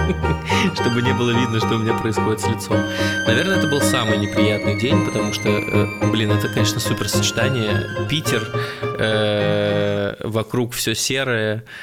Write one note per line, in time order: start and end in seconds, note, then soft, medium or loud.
0.22 0.30 D#2 medium
0.22 0.31 G4 medium
0.22 0.31 A#4 medium
0.22 0.32 F6 medium
0.49 0.58 G2 medium
0.49 0.60 G4 medium
0.49 0.57 A#4 medium
0.49 0.58 D#6 loud
0.67 0.72 F6 medium
0.77 0.86 G2 medium
0.77 0.87 G4 medium
0.77 0.85 A#4 medium
0.77 0.94 G6 loud
0.92 1.08 F6 medium
1.04 1.14 G2 medium
1.04 1.15 G4 medium
1.04 1.12 A#4 medium
1.04 2.43 D#6 loud
1.33 1.42 G2 medium
1.33 1.43 G4 medium
1.33 1.41 A#4 medium
1.60 1.69 G2 medium
1.60 1.70 G4 medium
1.60 1.68 A#4 medium
1.89 1.97 G2 medium
1.89 1.97 G4 medium
1.89 1.97 A#4 medium
2.16 2.25 G2 medium
2.16 2.25 G4 medium
2.16 2.24 A#4 medium
2.43 2.52 G2 medium
2.43 2.51 G4 medium
2.43 2.51 A#4 medium
2.71 2.79 G2 medium
2.71 2.79 D#4 medium
2.71 2.79 C#5 medium
2.71 3.84 G6 loud
2.97 3.07 G2 medium
2.97 3.07 D#4 medium
2.97 3.05 C#5 medium
3.25 3.35 G2 medium
3.25 3.34 D#4 medium
3.25 3.33 C#5 medium
3.53 3.61 G2 medium
3.53 3.61 D#4 medium
3.53 3.62 C#5 medium
3.80 3.89 G2 medium
3.80 3.88 D#4 medium
3.80 3.90 C#5 medium
3.80 4.23 A#6 loud
4.08 4.17 G2 medium
4.08 4.16 D#4 medium
4.08 4.17 C#5 medium
4.24 4.39 C7 loud
4.36 4.44 G2 medium
4.36 4.44 D#4 medium
4.36 4.45 C#5 medium
4.36 4.80 C#7 loud
4.63 4.72 G2 medium
4.63 4.71 D#4 medium
4.63 4.73 C#5 medium
4.78 4.91 A#6 loud
4.90 4.98 G#2 medium
4.90 4.98 D#4 medium
4.90 5.00 C5 medium
4.90 5.48 C7 loud
5.18 5.26 G#2 medium
5.18 5.26 D#4 medium
5.18 5.26 C5 medium
5.46 5.54 G#2 medium
5.46 5.54 D#4 medium
5.46 5.55 C5 medium
5.46 6.01 D7 loud
5.73 5.82 G#2 medium
5.73 5.81 D#4 medium
5.73 5.82 C5 medium
6.01 6.09 G#2 medium
6.01 6.09 D#4 medium
6.01 6.10 C5 medium
6.01 6.08 C7 loud
6.17 6.32 A#6 loud
6.29 6.37 G#2 medium
6.29 6.37 D#4 medium
6.29 6.37 C5 medium
6.29 6.46 G#6 loud
6.45 6.60 G6 medium
6.57 6.65 G#2 medium
6.57 6.65 D#4 medium
6.57 6.66 C5 medium
6.57 6.72 G#6 medium
6.73 6.88 A#6 medium
6.85 6.93 G#2 medium
6.85 6.93 D#4 medium
6.85 6.93 C5 medium
6.85 7.02 G#6 medium
7.01 7.12 G6 medium
7.12 7.21 G#2 medium
7.12 7.21 F4 medium
7.12 7.20 C5 medium
7.12 7.71 F6 loud
7.41 7.49 G#2 medium
7.41 7.49 F4 medium
7.41 7.49 C5 medium
7.67 7.77 G#2 medium
7.67 7.77 F4 medium
7.67 7.75 C5 medium
7.67 7.90 G#6 medium
7.88 8.06 G6 medium
7.96 8.05 G#2 medium
7.96 8.05 F4 medium
7.96 8.04 C5 medium
8.06 8.14 F6 medium
8.24 8.33 A#2 medium
8.24 8.35 G#4 medium
8.24 8.32 D5 medium
8.24 8.43 G6 medium
8.44 8.52 F6 medium
8.53 8.62 A#2 medium
8.53 8.62 G#4 medium
8.53 8.61 D5 soft
8.64 8.72 F6 medium
8.82 8.90 A#2 medium
8.82 8.90 G#4 medium
8.82 8.90 D5 soft
8.82 8.90 D6 medium
9.02 9.10 G6 medium
9.10 9.19 A#2 soft
9.10 9.20 G#4 soft
9.10 9.18 D5 soft
9.22 9.29 F6 medium
9.40 9.48 D#3 medium
9.40 9.49 G4 soft
9.40 9.48 D#5 soft
9.40 9.98 D#6 medium
9.69 9.78 D#3 soft
9.69 9.79 G4 soft
9.69 9.77 D#5 soft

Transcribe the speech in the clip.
чтобы не было видно, что у меня происходит с лицом. Наверное, это был самый неприятный день, потому что, э, блин, это, конечно, супер сочетание. Питер, э, вокруг все серое,